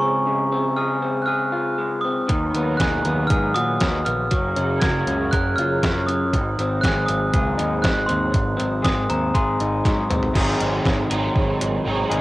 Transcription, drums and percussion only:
2.29 kick loud
2.29 closed hi-hat medium
2.55 closed hi-hat medium
2.80 kick loud
2.80 snare loud
2.80 closed hi-hat medium
3.05 closed hi-hat medium
3.30 kick loud
3.30 closed hi-hat medium
3.56 closed hi-hat medium
3.80 kick loud
3.80 snare loud
3.80 closed hi-hat medium
4.06 closed hi-hat medium
4.31 kick medium
4.31 closed hi-hat medium
4.56 closed hi-hat medium
4.82 kick loud
4.82 snare loud
4.82 closed hi-hat medium
5.07 closed hi-hat medium
5.33 kick loud
5.33 closed hi-hat medium
5.58 closed hi-hat medium
5.83 kick loud
5.83 snare loud
5.83 closed hi-hat medium
6.09 closed hi-hat medium
6.33 kick loud
6.33 closed hi-hat medium
6.59 closed hi-hat medium
6.83 kick loud
6.83 snare loud
6.83 closed hi-hat medium
7.08 closed hi-hat medium
7.34 kick loud
7.34 closed hi-hat medium
7.59 closed hi-hat medium
7.84 kick loud
7.84 snare loud
7.84 closed hi-hat medium
8.09 closed hi-hat medium
8.34 kick medium
8.34 closed hi-hat medium
8.60 closed hi-hat medium
8.85 kick loud
8.85 snare loud
8.85 closed hi-hat medium
9.10 closed hi-hat medium
9.35 kick loud
9.35 closed hi-hat medium
9.60 closed hi-hat medium
9.85 kick loud
9.85 snare medium
9.85 closed hi-hat medium
10.11 closed hi-hat medium
10.11 mid tom medium
10.23 floor tom medium
10.35 kick loud
10.35 crash loud
10.60 closed hi-hat loud
10.86 kick loud
10.86 snare loud
11.11 closed hi-hat loud
11.36 kick loud
11.61 closed hi-hat loud
12.12 closed hi-hat loud

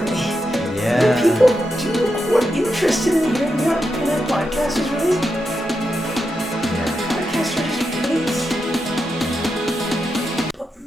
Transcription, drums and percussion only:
0.07 snare soft
0.07 closed hi-hat medium
0.19 closed hi-hat soft
0.30 open hi-hat medium
0.42 closed hi-hat medium
0.54 snare medium
0.54 closed hi-hat medium
0.66 closed hi-hat soft
0.77 open hi-hat loud
0.89 closed hi-hat medium
1.01 snare soft
1.01 closed hi-hat medium
1.12 closed hi-hat soft
1.24 open hi-hat loud
1.36 closed hi-hat soft
1.48 snare medium
1.48 closed hi-hat medium
1.59 closed hi-hat soft
1.71 open hi-hat loud
1.83 closed hi-hat medium
1.94 snare medium
1.94 closed hi-hat medium
2.06 closed hi-hat soft
2.18 open hi-hat loud
2.30 open hi-hat medium
2.41 snare medium
2.41 closed hi-hat medium
2.53 closed hi-hat soft
2.65 open hi-hat loud
2.76 closed hi-hat medium
2.88 snare medium
2.88 closed hi-hat medium
3.00 closed hi-hat soft
3.12 open hi-hat loud
3.23 closed hi-hat soft
3.35 snare medium
3.35 closed hi-hat medium
3.47 closed hi-hat soft
3.59 open hi-hat loud
3.70 closed hi-hat soft
3.82 snare medium
3.82 closed hi-hat medium
3.94 closed hi-hat soft
4.05 open hi-hat loud
4.17 closed hi-hat medium
4.29 snare medium
4.29 closed hi-hat medium
4.41 closed hi-hat soft
4.52 open hi-hat loud
4.64 closed hi-hat medium
4.76 snare medium
4.76 closed hi-hat medium
4.87 closed hi-hat soft
4.99 open hi-hat loud
5.11 closed hi-hat soft
5.23 snare medium
5.23 closed hi-hat medium
5.34 closed hi-hat soft
5.46 open hi-hat loud
5.58 closed hi-hat medium
5.69 snare medium
5.69 closed hi-hat medium
5.81 closed hi-hat soft
5.93 open hi-hat loud
6.05 open hi-hat medium
6.16 snare medium
6.16 closed hi-hat medium
6.28 closed hi-hat soft
6.40 open hi-hat loud
6.52 closed hi-hat soft
6.63 snare medium
6.63 closed hi-hat medium
6.63 tambourine medium
6.75 closed hi-hat soft
6.75 tambourine soft
6.87 snare medium
6.87 open hi-hat loud
6.98 closed hi-hat soft
6.98 tambourine medium
7.10 snare medium
7.10 closed hi-hat medium
7.10 tambourine medium
7.22 closed hi-hat soft
7.22 tambourine soft
7.33 snare medium
7.33 open hi-hat loud
7.45 closed hi-hat medium
7.45 tambourine medium
7.57 snare medium
7.57 closed hi-hat medium
7.57 tambourine medium
7.69 closed hi-hat soft
7.69 tambourine soft
7.81 snare medium
7.81 open hi-hat loud
7.92 closed hi-hat medium
7.92 tambourine medium
8.04 snare medium
8.04 closed hi-hat medium
8.04 tambourine medium
8.16 closed hi-hat soft
8.16 tambourine soft
8.27 snare medium
8.27 open hi-hat loud
8.39 closed hi-hat soft
8.39 tambourine medium
8.51 snare medium
8.51 closed hi-hat medium
8.51 tambourine medium
8.62 closed hi-hat soft
8.62 tambourine soft
8.74 snare medium
8.74 open hi-hat loud
8.86 closed hi-hat medium
8.86 tambourine medium
8.98 snare medium
8.98 closed hi-hat medium
8.98 tambourine medium
9.09 closed hi-hat soft
9.09 tambourine soft
9.21 snare medium
9.21 open hi-hat loud
9.33 closed hi-hat medium
9.33 tambourine medium
9.44 snare medium
9.44 closed hi-hat medium
9.44 tambourine medium
9.56 closed hi-hat soft
9.56 tambourine soft
9.68 snare medium
9.68 open hi-hat loud
9.80 open hi-hat medium
9.80 tambourine medium
9.91 snare medium
9.91 closed hi-hat medium
9.91 tambourine medium
10.03 closed hi-hat soft
10.03 tambourine soft
10.15 snare medium
10.15 open hi-hat loud
10.27 closed hi-hat medium
10.27 tambourine medium
10.38 snare medium
10.38 closed hi-hat medium
10.38 tambourine medium

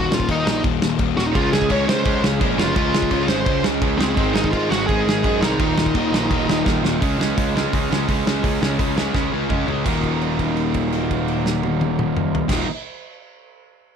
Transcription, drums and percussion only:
0.12 snare loud
0.20 kick medium
0.29 kick loud
0.29 crash medium
0.47 snare loud
0.64 kick loud
0.64 crash medium
0.82 snare loud
0.99 kick loud
0.99 crash medium
1.18 snare medium
1.35 kick loud
1.35 crash medium
1.53 snare loud
1.62 kick medium
1.70 kick loud
1.70 crash medium
1.89 snare loud
2.05 kick loud
2.05 crash medium
2.24 snare loud
2.41 kick loud
2.41 crash medium
2.59 snare loud
2.76 kick loud
2.76 crash medium
2.94 snare loud
3.02 kick medium
3.11 kick loud
3.11 crash medium
3.28 snare loud
3.46 kick loud
3.46 crash medium
3.64 snare loud
3.82 kick loud
3.82 crash medium
4.01 snare loud
4.17 kick loud
4.17 crash medium
4.36 snare loud
4.44 kick medium
4.53 kick loud
4.53 crash medium
4.72 snare loud
4.89 kick loud
4.89 crash medium
5.09 snare loud
5.24 kick loud
5.24 crash medium
5.43 snare loud
5.59 kick loud
5.59 crash medium
5.78 snare loud
5.86 kick medium
5.94 kick loud
5.94 crash medium
6.14 snare loud
6.31 kick loud
6.31 crash medium
6.50 snare loud
6.66 kick loud
6.66 snare medium
6.85 snare loud
7.02 kick loud
7.02 open hi-hat medium
7.21 snare loud
7.38 kick loud
7.38 open hi-hat medium
7.57 snare loud
7.73 kick loud
7.73 open hi-hat medium
7.93 snare loud
8.09 kick loud
8.09 open hi-hat medium
8.27 snare loud
8.44 kick loud
8.44 open hi-hat medium
8.63 snare loud
8.79 kick loud
8.79 open hi-hat medium
8.98 snare loud
9.15 kick loud
9.15 snare medium
9.50 kick loud
9.50 mid tom medium
9.68 floor tom medium
9.86 kick loud
9.86 crash medium
10.04 kick medium
10.04 crash soft
10.22 crash soft
10.39 kick medium
10.39 crash soft
10.57 crash soft
10.74 kick medium
10.74 crash soft
10.92 crash soft
11.11 kick medium
11.11 crash medium
11.28 crash medium
11.46 snare medium
11.63 high tom medium
11.81 high tom medium
11.99 mid tom medium
12.17 mid tom loud
12.35 floor tom loud
12.49 kick loud
12.49 snare medium
12.49 crash loud

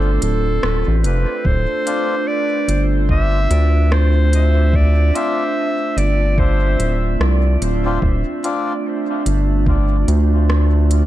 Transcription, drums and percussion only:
0.22 closed hi-hat medium
0.63 cross-stick medium
1.04 closed hi-hat soft
1.45 kick loud
1.87 closed hi-hat medium
2.69 closed hi-hat medium
3.09 kick loud
3.51 closed hi-hat soft
3.92 cross-stick medium
4.33 closed hi-hat soft
4.73 kick loud
5.15 closed hi-hat soft
5.98 closed hi-hat medium
6.38 kick loud
6.80 closed hi-hat soft
7.21 cross-stick medium
7.62 closed hi-hat soft
8.02 kick loud
8.44 closed hi-hat medium
9.26 closed hi-hat medium
9.66 kick loud
10.08 closed hi-hat soft
10.50 cross-stick medium
10.91 closed hi-hat medium

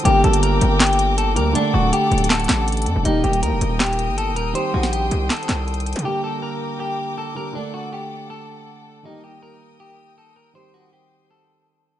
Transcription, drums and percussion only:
0.05 closed hi-hat medium
0.24 closed hi-hat soft
0.24 open hi-hat medium
0.33 closed hi-hat medium
0.43 closed hi-hat medium
0.61 closed hi-hat medium
0.80 snare loud
0.80 clap loud
0.80 closed hi-hat medium
0.87 closed hi-hat medium
0.93 closed hi-hat soft
0.99 closed hi-hat medium
1.18 closed hi-hat medium
1.36 closed hi-hat medium
1.55 closed hi-hat medium
1.93 closed hi-hat medium
2.12 closed hi-hat soft
2.18 closed hi-hat medium
2.24 closed hi-hat medium
2.30 snare loud
2.30 clap loud
2.30 closed hi-hat medium
2.35 closed hi-hat medium
2.40 closed hi-hat medium
2.44 closed hi-hat medium
2.49 snare loud
2.49 clap medium
2.49 closed hi-hat medium
2.68 closed hi-hat medium
2.72 closed hi-hat medium
2.77 closed hi-hat medium
2.82 closed hi-hat medium
2.86 closed hi-hat medium
3.05 closed hi-hat medium
3.24 closed hi-hat soft
3.33 closed hi-hat medium
3.43 closed hi-hat medium
3.61 closed hi-hat medium
3.80 snare loud
3.80 clap medium
3.80 closed hi-hat medium
3.86 closed hi-hat medium
3.93 closed hi-hat soft
3.99 closed hi-hat medium
4.18 closed hi-hat medium
4.36 closed hi-hat medium
4.55 closed hi-hat medium
4.83 snare medium
4.93 closed hi-hat medium
5.11 closed hi-hat medium
5.30 snare loud
5.30 clap loud
5.30 closed hi-hat medium
5.36 closed hi-hat medium
5.43 closed hi-hat medium
5.49 snare loud
5.49 clap medium
5.49 closed hi-hat medium
5.68 closed hi-hat soft
5.74 closed hi-hat medium
5.80 closed hi-hat medium
5.86 closed hi-hat medium
5.93 closed hi-hat medium
5.96 closed hi-hat medium
5.99 closed hi-hat medium

